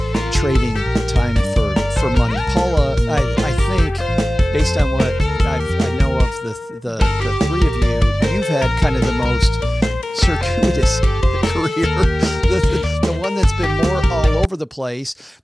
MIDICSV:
0, 0, Header, 1, 5, 480
1, 0, Start_track
1, 0, Tempo, 402414
1, 661, Time_signature, 4, 2, 24, 8
1, 17238, End_track
2, 0, Start_track
2, 0, Title_t, "Clean electric guitar"
2, 0, Program_c, 0, 27
2, 0, Note_on_c, 0, 72, 66
2, 167, Note_off_c, 0, 72, 0
2, 172, Note_on_c, 0, 70, 69
2, 414, Note_off_c, 0, 70, 0
2, 418, Note_on_c, 0, 69, 70
2, 644, Note_off_c, 0, 69, 0
2, 658, Note_on_c, 0, 69, 93
2, 900, Note_off_c, 0, 69, 0
2, 900, Note_on_c, 0, 67, 77
2, 1354, Note_off_c, 0, 67, 0
2, 1383, Note_on_c, 0, 70, 80
2, 1836, Note_off_c, 0, 70, 0
2, 1871, Note_on_c, 0, 74, 63
2, 2098, Note_off_c, 0, 74, 0
2, 2102, Note_on_c, 0, 70, 79
2, 2345, Note_off_c, 0, 70, 0
2, 2350, Note_on_c, 0, 69, 76
2, 2579, Note_off_c, 0, 69, 0
2, 2583, Note_on_c, 0, 70, 105
2, 2834, Note_off_c, 0, 70, 0
2, 2834, Note_on_c, 0, 81, 77
2, 3306, Note_off_c, 0, 81, 0
2, 3306, Note_on_c, 0, 70, 70
2, 3761, Note_off_c, 0, 70, 0
2, 3788, Note_on_c, 0, 74, 68
2, 4027, Note_off_c, 0, 74, 0
2, 4032, Note_on_c, 0, 72, 76
2, 4271, Note_off_c, 0, 72, 0
2, 4276, Note_on_c, 0, 70, 85
2, 4515, Note_off_c, 0, 70, 0
2, 4516, Note_on_c, 0, 67, 100
2, 4747, Note_off_c, 0, 67, 0
2, 4752, Note_on_c, 0, 65, 80
2, 5205, Note_off_c, 0, 65, 0
2, 5235, Note_on_c, 0, 69, 76
2, 5687, Note_off_c, 0, 69, 0
2, 5711, Note_on_c, 0, 72, 67
2, 5954, Note_off_c, 0, 72, 0
2, 5961, Note_on_c, 0, 70, 82
2, 6199, Note_off_c, 0, 70, 0
2, 6206, Note_on_c, 0, 69, 80
2, 6423, Note_off_c, 0, 69, 0
2, 6438, Note_on_c, 0, 69, 109
2, 6678, Note_off_c, 0, 69, 0
2, 6678, Note_on_c, 0, 67, 83
2, 7130, Note_off_c, 0, 67, 0
2, 7162, Note_on_c, 0, 70, 72
2, 7612, Note_off_c, 0, 70, 0
2, 8372, Note_on_c, 0, 69, 101
2, 8602, Note_off_c, 0, 69, 0
2, 8607, Note_on_c, 0, 67, 83
2, 9054, Note_off_c, 0, 67, 0
2, 9084, Note_on_c, 0, 70, 74
2, 9533, Note_off_c, 0, 70, 0
2, 9562, Note_on_c, 0, 74, 77
2, 9798, Note_off_c, 0, 74, 0
2, 9803, Note_on_c, 0, 70, 81
2, 10039, Note_off_c, 0, 70, 0
2, 10044, Note_on_c, 0, 69, 73
2, 10272, Note_off_c, 0, 69, 0
2, 10277, Note_on_c, 0, 70, 117
2, 10513, Note_off_c, 0, 70, 0
2, 10518, Note_on_c, 0, 69, 81
2, 10968, Note_off_c, 0, 69, 0
2, 11000, Note_on_c, 0, 70, 86
2, 11449, Note_off_c, 0, 70, 0
2, 11478, Note_on_c, 0, 74, 77
2, 11716, Note_off_c, 0, 74, 0
2, 11721, Note_on_c, 0, 72, 93
2, 11958, Note_off_c, 0, 72, 0
2, 11966, Note_on_c, 0, 70, 83
2, 12200, Note_off_c, 0, 70, 0
2, 12203, Note_on_c, 0, 67, 122
2, 12434, Note_off_c, 0, 67, 0
2, 12438, Note_on_c, 0, 65, 86
2, 12887, Note_off_c, 0, 65, 0
2, 12914, Note_on_c, 0, 69, 81
2, 13364, Note_off_c, 0, 69, 0
2, 13393, Note_on_c, 0, 72, 77
2, 13629, Note_off_c, 0, 72, 0
2, 13634, Note_on_c, 0, 70, 95
2, 13872, Note_off_c, 0, 70, 0
2, 13881, Note_on_c, 0, 69, 83
2, 14102, Note_off_c, 0, 69, 0
2, 14117, Note_on_c, 0, 69, 101
2, 14352, Note_off_c, 0, 69, 0
2, 14360, Note_on_c, 0, 67, 84
2, 14805, Note_off_c, 0, 67, 0
2, 14838, Note_on_c, 0, 70, 76
2, 15283, Note_off_c, 0, 70, 0
2, 15312, Note_on_c, 0, 74, 75
2, 15557, Note_off_c, 0, 74, 0
2, 15557, Note_on_c, 0, 72, 86
2, 15788, Note_off_c, 0, 72, 0
2, 15793, Note_on_c, 0, 70, 87
2, 16020, Note_off_c, 0, 70, 0
2, 16020, Note_on_c, 0, 69, 112
2, 16260, Note_on_c, 0, 67, 82
2, 16261, Note_off_c, 0, 69, 0
2, 16711, Note_off_c, 0, 67, 0
2, 16740, Note_on_c, 0, 70, 88
2, 17189, Note_off_c, 0, 70, 0
2, 17238, End_track
3, 0, Start_track
3, 0, Title_t, "Lead electric guitar"
3, 0, Program_c, 1, 29
3, 0, Note_on_c, 1, 69, 96
3, 177, Note_on_c, 1, 65, 89
3, 370, Note_off_c, 1, 69, 0
3, 626, Note_off_c, 1, 65, 0
3, 670, Note_on_c, 1, 69, 82
3, 734, Note_off_c, 1, 69, 0
3, 909, Note_on_c, 1, 70, 101
3, 1619, Note_on_c, 1, 74, 85
3, 1650, Note_off_c, 1, 70, 0
3, 2340, Note_on_c, 1, 72, 91
3, 2366, Note_off_c, 1, 74, 0
3, 2564, Note_off_c, 1, 72, 0
3, 2569, Note_on_c, 1, 70, 90
3, 2805, Note_off_c, 1, 70, 0
3, 2819, Note_on_c, 1, 70, 98
3, 4020, Note_on_c, 1, 65, 89
3, 4064, Note_off_c, 1, 70, 0
3, 4250, Note_off_c, 1, 65, 0
3, 4290, Note_on_c, 1, 67, 74
3, 4529, Note_off_c, 1, 67, 0
3, 4531, Note_on_c, 1, 69, 83
3, 4594, Note_off_c, 1, 69, 0
3, 4778, Note_on_c, 1, 72, 94
3, 5481, Note_off_c, 1, 72, 0
3, 5496, Note_on_c, 1, 72, 85
3, 6197, Note_off_c, 1, 72, 0
3, 6202, Note_on_c, 1, 70, 86
3, 8074, Note_off_c, 1, 70, 0
3, 8348, Note_on_c, 1, 70, 89
3, 8588, Note_on_c, 1, 67, 86
3, 8601, Note_off_c, 1, 70, 0
3, 9335, Note_off_c, 1, 67, 0
3, 9335, Note_on_c, 1, 74, 97
3, 9821, Note_off_c, 1, 74, 0
3, 9829, Note_on_c, 1, 72, 102
3, 10261, Note_off_c, 1, 72, 0
3, 10304, Note_on_c, 1, 70, 93
3, 10738, Note_off_c, 1, 70, 0
3, 10800, Note_on_c, 1, 70, 90
3, 11003, Note_off_c, 1, 70, 0
3, 11038, Note_on_c, 1, 70, 83
3, 11464, Note_off_c, 1, 70, 0
3, 12153, Note_on_c, 1, 70, 71
3, 12187, Note_off_c, 1, 70, 0
3, 12192, Note_on_c, 1, 69, 101
3, 12422, Note_off_c, 1, 69, 0
3, 12427, Note_on_c, 1, 72, 115
3, 13155, Note_on_c, 1, 67, 90
3, 13170, Note_off_c, 1, 72, 0
3, 13599, Note_off_c, 1, 67, 0
3, 13636, Note_on_c, 1, 69, 101
3, 14115, Note_off_c, 1, 69, 0
3, 14120, Note_on_c, 1, 70, 89
3, 14598, Note_off_c, 1, 70, 0
3, 14612, Note_on_c, 1, 70, 84
3, 14824, Note_off_c, 1, 70, 0
3, 14839, Note_on_c, 1, 70, 91
3, 15278, Note_off_c, 1, 70, 0
3, 16036, Note_on_c, 1, 69, 83
3, 16252, Note_off_c, 1, 69, 0
3, 16278, Note_on_c, 1, 67, 100
3, 16995, Note_on_c, 1, 74, 93
3, 17009, Note_off_c, 1, 67, 0
3, 17238, Note_off_c, 1, 74, 0
3, 17238, End_track
4, 0, Start_track
4, 0, Title_t, "Fingered electric bass"
4, 0, Program_c, 2, 33
4, 0, Note_on_c, 2, 33, 89
4, 346, Note_off_c, 2, 33, 0
4, 417, Note_on_c, 2, 29, 76
4, 623, Note_off_c, 2, 29, 0
4, 661, Note_on_c, 2, 31, 91
4, 968, Note_off_c, 2, 31, 0
4, 1023, Note_on_c, 2, 34, 82
4, 1330, Note_off_c, 2, 34, 0
4, 1383, Note_on_c, 2, 31, 100
4, 1626, Note_on_c, 2, 43, 93
4, 1644, Note_off_c, 2, 31, 0
4, 1830, Note_off_c, 2, 43, 0
4, 1866, Note_on_c, 2, 38, 89
4, 2070, Note_off_c, 2, 38, 0
4, 2092, Note_on_c, 2, 31, 85
4, 2303, Note_off_c, 2, 31, 0
4, 2344, Note_on_c, 2, 33, 87
4, 2550, Note_off_c, 2, 33, 0
4, 2588, Note_on_c, 2, 34, 101
4, 2895, Note_off_c, 2, 34, 0
4, 2942, Note_on_c, 2, 36, 75
4, 3252, Note_off_c, 2, 36, 0
4, 3310, Note_on_c, 2, 34, 97
4, 3515, Note_off_c, 2, 34, 0
4, 3546, Note_on_c, 2, 46, 93
4, 3753, Note_off_c, 2, 46, 0
4, 3786, Note_on_c, 2, 34, 89
4, 3993, Note_off_c, 2, 34, 0
4, 4032, Note_on_c, 2, 34, 71
4, 4237, Note_off_c, 2, 34, 0
4, 4272, Note_on_c, 2, 31, 77
4, 4477, Note_off_c, 2, 31, 0
4, 4511, Note_on_c, 2, 29, 86
4, 4819, Note_off_c, 2, 29, 0
4, 4871, Note_on_c, 2, 33, 76
4, 5179, Note_off_c, 2, 33, 0
4, 5236, Note_on_c, 2, 29, 89
4, 5440, Note_off_c, 2, 29, 0
4, 5476, Note_on_c, 2, 41, 110
4, 5680, Note_off_c, 2, 41, 0
4, 5720, Note_on_c, 2, 36, 88
4, 5923, Note_off_c, 2, 36, 0
4, 5951, Note_on_c, 2, 29, 100
4, 6158, Note_off_c, 2, 29, 0
4, 6202, Note_on_c, 2, 38, 93
4, 6404, Note_off_c, 2, 38, 0
4, 6437, Note_on_c, 2, 39, 86
4, 6744, Note_off_c, 2, 39, 0
4, 6791, Note_on_c, 2, 41, 69
4, 7101, Note_off_c, 2, 41, 0
4, 7159, Note_on_c, 2, 39, 99
4, 7363, Note_off_c, 2, 39, 0
4, 8359, Note_on_c, 2, 31, 104
4, 8767, Note_off_c, 2, 31, 0
4, 8842, Note_on_c, 2, 38, 82
4, 9045, Note_off_c, 2, 38, 0
4, 9084, Note_on_c, 2, 34, 97
4, 9286, Note_off_c, 2, 34, 0
4, 9323, Note_on_c, 2, 33, 97
4, 9525, Note_off_c, 2, 33, 0
4, 9564, Note_on_c, 2, 31, 106
4, 9970, Note_off_c, 2, 31, 0
4, 10286, Note_on_c, 2, 34, 108
4, 10487, Note_off_c, 2, 34, 0
4, 10522, Note_on_c, 2, 34, 97
4, 10927, Note_off_c, 2, 34, 0
4, 11002, Note_on_c, 2, 36, 93
4, 11204, Note_off_c, 2, 36, 0
4, 11244, Note_on_c, 2, 33, 86
4, 11444, Note_off_c, 2, 33, 0
4, 11483, Note_on_c, 2, 34, 95
4, 11887, Note_off_c, 2, 34, 0
4, 12200, Note_on_c, 2, 29, 87
4, 12605, Note_off_c, 2, 29, 0
4, 12670, Note_on_c, 2, 36, 99
4, 12875, Note_off_c, 2, 36, 0
4, 12918, Note_on_c, 2, 33, 101
4, 13119, Note_off_c, 2, 33, 0
4, 13156, Note_on_c, 2, 31, 95
4, 13358, Note_off_c, 2, 31, 0
4, 13391, Note_on_c, 2, 29, 95
4, 13798, Note_off_c, 2, 29, 0
4, 14107, Note_on_c, 2, 39, 100
4, 14311, Note_off_c, 2, 39, 0
4, 14352, Note_on_c, 2, 39, 93
4, 14757, Note_off_c, 2, 39, 0
4, 14828, Note_on_c, 2, 41, 108
4, 15031, Note_off_c, 2, 41, 0
4, 15071, Note_on_c, 2, 38, 86
4, 15272, Note_off_c, 2, 38, 0
4, 15307, Note_on_c, 2, 39, 86
4, 15713, Note_off_c, 2, 39, 0
4, 16025, Note_on_c, 2, 31, 90
4, 16430, Note_off_c, 2, 31, 0
4, 16510, Note_on_c, 2, 38, 92
4, 16709, Note_off_c, 2, 38, 0
4, 16741, Note_on_c, 2, 34, 103
4, 16944, Note_off_c, 2, 34, 0
4, 16984, Note_on_c, 2, 33, 97
4, 17185, Note_off_c, 2, 33, 0
4, 17238, End_track
5, 0, Start_track
5, 0, Title_t, "Drums"
5, 173, Note_on_c, 9, 42, 71
5, 175, Note_on_c, 9, 38, 90
5, 292, Note_off_c, 9, 42, 0
5, 294, Note_off_c, 9, 38, 0
5, 418, Note_on_c, 9, 36, 72
5, 427, Note_on_c, 9, 42, 70
5, 538, Note_off_c, 9, 36, 0
5, 546, Note_off_c, 9, 42, 0
5, 660, Note_on_c, 9, 49, 87
5, 661, Note_on_c, 9, 36, 99
5, 780, Note_off_c, 9, 36, 0
5, 780, Note_off_c, 9, 49, 0
5, 900, Note_on_c, 9, 42, 70
5, 1020, Note_off_c, 9, 42, 0
5, 1136, Note_on_c, 9, 42, 75
5, 1139, Note_on_c, 9, 38, 99
5, 1256, Note_off_c, 9, 42, 0
5, 1258, Note_off_c, 9, 38, 0
5, 1379, Note_on_c, 9, 42, 69
5, 1381, Note_on_c, 9, 36, 95
5, 1498, Note_off_c, 9, 42, 0
5, 1500, Note_off_c, 9, 36, 0
5, 1624, Note_on_c, 9, 36, 82
5, 1627, Note_on_c, 9, 42, 85
5, 1743, Note_off_c, 9, 36, 0
5, 1746, Note_off_c, 9, 42, 0
5, 1855, Note_on_c, 9, 42, 74
5, 1864, Note_on_c, 9, 36, 89
5, 1974, Note_off_c, 9, 42, 0
5, 1983, Note_off_c, 9, 36, 0
5, 2101, Note_on_c, 9, 42, 73
5, 2104, Note_on_c, 9, 38, 114
5, 2221, Note_off_c, 9, 42, 0
5, 2223, Note_off_c, 9, 38, 0
5, 2345, Note_on_c, 9, 36, 74
5, 2349, Note_on_c, 9, 42, 81
5, 2464, Note_off_c, 9, 36, 0
5, 2468, Note_off_c, 9, 42, 0
5, 2578, Note_on_c, 9, 42, 78
5, 2586, Note_on_c, 9, 36, 100
5, 2698, Note_off_c, 9, 42, 0
5, 2705, Note_off_c, 9, 36, 0
5, 2833, Note_on_c, 9, 42, 73
5, 2952, Note_off_c, 9, 42, 0
5, 3060, Note_on_c, 9, 42, 72
5, 3062, Note_on_c, 9, 38, 103
5, 3179, Note_off_c, 9, 42, 0
5, 3182, Note_off_c, 9, 38, 0
5, 3304, Note_on_c, 9, 42, 72
5, 3308, Note_on_c, 9, 36, 86
5, 3423, Note_off_c, 9, 42, 0
5, 3427, Note_off_c, 9, 36, 0
5, 3548, Note_on_c, 9, 36, 82
5, 3548, Note_on_c, 9, 42, 88
5, 3667, Note_off_c, 9, 36, 0
5, 3667, Note_off_c, 9, 42, 0
5, 3783, Note_on_c, 9, 42, 68
5, 3789, Note_on_c, 9, 36, 81
5, 3902, Note_off_c, 9, 42, 0
5, 3908, Note_off_c, 9, 36, 0
5, 4029, Note_on_c, 9, 42, 75
5, 4031, Note_on_c, 9, 38, 108
5, 4148, Note_off_c, 9, 42, 0
5, 4150, Note_off_c, 9, 38, 0
5, 4273, Note_on_c, 9, 36, 75
5, 4276, Note_on_c, 9, 42, 77
5, 4392, Note_off_c, 9, 36, 0
5, 4395, Note_off_c, 9, 42, 0
5, 4508, Note_on_c, 9, 42, 74
5, 4513, Note_on_c, 9, 36, 103
5, 4628, Note_off_c, 9, 42, 0
5, 4632, Note_off_c, 9, 36, 0
5, 4758, Note_on_c, 9, 42, 71
5, 4878, Note_off_c, 9, 42, 0
5, 4986, Note_on_c, 9, 42, 86
5, 4988, Note_on_c, 9, 38, 99
5, 5105, Note_off_c, 9, 42, 0
5, 5108, Note_off_c, 9, 38, 0
5, 5237, Note_on_c, 9, 36, 103
5, 5239, Note_on_c, 9, 42, 74
5, 5356, Note_off_c, 9, 36, 0
5, 5358, Note_off_c, 9, 42, 0
5, 5479, Note_on_c, 9, 36, 80
5, 5484, Note_on_c, 9, 42, 97
5, 5598, Note_off_c, 9, 36, 0
5, 5604, Note_off_c, 9, 42, 0
5, 5715, Note_on_c, 9, 42, 80
5, 5719, Note_on_c, 9, 36, 90
5, 5834, Note_off_c, 9, 42, 0
5, 5838, Note_off_c, 9, 36, 0
5, 5961, Note_on_c, 9, 42, 79
5, 5964, Note_on_c, 9, 38, 113
5, 6081, Note_off_c, 9, 42, 0
5, 6083, Note_off_c, 9, 38, 0
5, 6200, Note_on_c, 9, 36, 73
5, 6215, Note_on_c, 9, 42, 87
5, 6319, Note_off_c, 9, 36, 0
5, 6334, Note_off_c, 9, 42, 0
5, 6439, Note_on_c, 9, 36, 106
5, 6446, Note_on_c, 9, 42, 79
5, 6558, Note_off_c, 9, 36, 0
5, 6565, Note_off_c, 9, 42, 0
5, 6686, Note_on_c, 9, 42, 82
5, 6805, Note_off_c, 9, 42, 0
5, 6913, Note_on_c, 9, 42, 88
5, 6915, Note_on_c, 9, 38, 94
5, 7032, Note_off_c, 9, 42, 0
5, 7034, Note_off_c, 9, 38, 0
5, 7159, Note_on_c, 9, 36, 106
5, 7162, Note_on_c, 9, 42, 74
5, 7278, Note_off_c, 9, 36, 0
5, 7281, Note_off_c, 9, 42, 0
5, 7397, Note_on_c, 9, 36, 114
5, 7399, Note_on_c, 9, 49, 83
5, 7516, Note_off_c, 9, 36, 0
5, 7518, Note_off_c, 9, 49, 0
5, 8360, Note_on_c, 9, 49, 94
5, 8362, Note_on_c, 9, 36, 102
5, 8480, Note_off_c, 9, 49, 0
5, 8482, Note_off_c, 9, 36, 0
5, 8606, Note_on_c, 9, 51, 65
5, 8725, Note_off_c, 9, 51, 0
5, 8833, Note_on_c, 9, 51, 65
5, 8836, Note_on_c, 9, 38, 105
5, 8952, Note_off_c, 9, 51, 0
5, 8955, Note_off_c, 9, 38, 0
5, 9085, Note_on_c, 9, 36, 112
5, 9085, Note_on_c, 9, 51, 63
5, 9204, Note_off_c, 9, 36, 0
5, 9204, Note_off_c, 9, 51, 0
5, 9324, Note_on_c, 9, 36, 97
5, 9327, Note_on_c, 9, 51, 84
5, 9444, Note_off_c, 9, 36, 0
5, 9446, Note_off_c, 9, 51, 0
5, 9558, Note_on_c, 9, 51, 68
5, 9565, Note_on_c, 9, 36, 100
5, 9678, Note_off_c, 9, 51, 0
5, 9684, Note_off_c, 9, 36, 0
5, 9806, Note_on_c, 9, 51, 67
5, 9808, Note_on_c, 9, 38, 113
5, 9925, Note_off_c, 9, 51, 0
5, 9927, Note_off_c, 9, 38, 0
5, 10051, Note_on_c, 9, 46, 88
5, 10051, Note_on_c, 9, 51, 67
5, 10170, Note_off_c, 9, 46, 0
5, 10170, Note_off_c, 9, 51, 0
5, 10283, Note_on_c, 9, 51, 69
5, 10284, Note_on_c, 9, 44, 69
5, 10403, Note_off_c, 9, 44, 0
5, 10403, Note_off_c, 9, 51, 0
5, 10524, Note_on_c, 9, 36, 85
5, 10528, Note_on_c, 9, 51, 56
5, 10643, Note_off_c, 9, 36, 0
5, 10647, Note_off_c, 9, 51, 0
5, 10759, Note_on_c, 9, 51, 73
5, 10762, Note_on_c, 9, 38, 98
5, 10878, Note_off_c, 9, 51, 0
5, 10881, Note_off_c, 9, 38, 0
5, 11006, Note_on_c, 9, 51, 62
5, 11125, Note_off_c, 9, 51, 0
5, 11243, Note_on_c, 9, 36, 96
5, 11252, Note_on_c, 9, 51, 83
5, 11362, Note_off_c, 9, 36, 0
5, 11371, Note_off_c, 9, 51, 0
5, 11474, Note_on_c, 9, 51, 70
5, 11593, Note_off_c, 9, 51, 0
5, 11715, Note_on_c, 9, 51, 61
5, 11717, Note_on_c, 9, 38, 104
5, 11834, Note_off_c, 9, 51, 0
5, 11836, Note_off_c, 9, 38, 0
5, 11959, Note_on_c, 9, 46, 79
5, 11959, Note_on_c, 9, 51, 75
5, 12078, Note_off_c, 9, 46, 0
5, 12078, Note_off_c, 9, 51, 0
5, 12198, Note_on_c, 9, 36, 105
5, 12198, Note_on_c, 9, 51, 73
5, 12199, Note_on_c, 9, 44, 69
5, 12318, Note_off_c, 9, 36, 0
5, 12318, Note_off_c, 9, 44, 0
5, 12318, Note_off_c, 9, 51, 0
5, 12436, Note_on_c, 9, 51, 68
5, 12555, Note_off_c, 9, 51, 0
5, 12675, Note_on_c, 9, 51, 71
5, 12677, Note_on_c, 9, 38, 110
5, 12794, Note_off_c, 9, 51, 0
5, 12796, Note_off_c, 9, 38, 0
5, 12919, Note_on_c, 9, 36, 102
5, 12920, Note_on_c, 9, 51, 62
5, 13038, Note_off_c, 9, 36, 0
5, 13040, Note_off_c, 9, 51, 0
5, 13157, Note_on_c, 9, 36, 88
5, 13165, Note_on_c, 9, 51, 87
5, 13276, Note_off_c, 9, 36, 0
5, 13284, Note_off_c, 9, 51, 0
5, 13389, Note_on_c, 9, 51, 60
5, 13396, Note_on_c, 9, 36, 93
5, 13508, Note_off_c, 9, 51, 0
5, 13515, Note_off_c, 9, 36, 0
5, 13634, Note_on_c, 9, 51, 70
5, 13636, Note_on_c, 9, 38, 103
5, 13753, Note_off_c, 9, 51, 0
5, 13755, Note_off_c, 9, 38, 0
5, 13882, Note_on_c, 9, 46, 87
5, 13882, Note_on_c, 9, 51, 63
5, 14001, Note_off_c, 9, 46, 0
5, 14001, Note_off_c, 9, 51, 0
5, 14111, Note_on_c, 9, 51, 69
5, 14112, Note_on_c, 9, 44, 72
5, 14230, Note_off_c, 9, 51, 0
5, 14231, Note_off_c, 9, 44, 0
5, 14350, Note_on_c, 9, 51, 65
5, 14351, Note_on_c, 9, 36, 93
5, 14469, Note_off_c, 9, 51, 0
5, 14471, Note_off_c, 9, 36, 0
5, 14582, Note_on_c, 9, 51, 75
5, 14585, Note_on_c, 9, 38, 114
5, 14702, Note_off_c, 9, 51, 0
5, 14704, Note_off_c, 9, 38, 0
5, 14830, Note_on_c, 9, 51, 69
5, 14831, Note_on_c, 9, 36, 100
5, 14949, Note_off_c, 9, 51, 0
5, 14950, Note_off_c, 9, 36, 0
5, 15070, Note_on_c, 9, 36, 90
5, 15073, Note_on_c, 9, 51, 81
5, 15189, Note_off_c, 9, 36, 0
5, 15192, Note_off_c, 9, 51, 0
5, 15303, Note_on_c, 9, 51, 57
5, 15422, Note_off_c, 9, 51, 0
5, 15541, Note_on_c, 9, 51, 67
5, 15543, Note_on_c, 9, 38, 114
5, 15660, Note_off_c, 9, 51, 0
5, 15662, Note_off_c, 9, 38, 0
5, 15789, Note_on_c, 9, 46, 82
5, 15789, Note_on_c, 9, 51, 65
5, 15908, Note_off_c, 9, 46, 0
5, 15908, Note_off_c, 9, 51, 0
5, 16017, Note_on_c, 9, 44, 58
5, 16017, Note_on_c, 9, 51, 70
5, 16023, Note_on_c, 9, 36, 115
5, 16136, Note_off_c, 9, 51, 0
5, 16137, Note_off_c, 9, 44, 0
5, 16143, Note_off_c, 9, 36, 0
5, 16264, Note_on_c, 9, 51, 66
5, 16383, Note_off_c, 9, 51, 0
5, 16493, Note_on_c, 9, 51, 74
5, 16495, Note_on_c, 9, 38, 123
5, 16612, Note_off_c, 9, 51, 0
5, 16615, Note_off_c, 9, 38, 0
5, 16743, Note_on_c, 9, 36, 103
5, 16743, Note_on_c, 9, 51, 70
5, 16862, Note_off_c, 9, 36, 0
5, 16862, Note_off_c, 9, 51, 0
5, 16981, Note_on_c, 9, 36, 92
5, 16981, Note_on_c, 9, 51, 81
5, 17100, Note_off_c, 9, 51, 0
5, 17101, Note_off_c, 9, 36, 0
5, 17238, End_track
0, 0, End_of_file